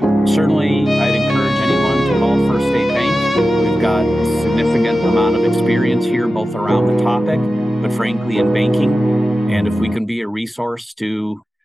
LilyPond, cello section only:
\new Staff \with { instrumentName = "Cello section" } { \clef bass \time 4/4 \key cis \mixolydian \tempo 4 = 72 cis,8. cis,16 cis,4 cis,4. cis,8 | dis,2~ dis,8 ais,4 r8 | b,8. b,16 b,4 b,4. eis,8 | }